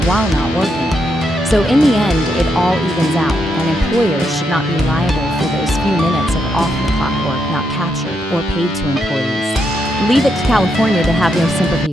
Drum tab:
CC |x---x---x---x-x-|x---x---x---x---|x---x---x---x---|----------------|
SD |----o-------o---|---oo-----o-o---|----o-------o---|----------------|
BD |o-o---o---o---o-|o-----o---------|o-o---o---o---o-|----------------|

CC |x-x-x-x-x-x-x-x-|
SD |----o------oo---|
BD |o-----o---o-----|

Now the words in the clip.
while not working. So, in the end, it all evens out, and employers should not be liable for those few minutes of off the clock work not captured or paid to employees. Leave it to California to have no sympathy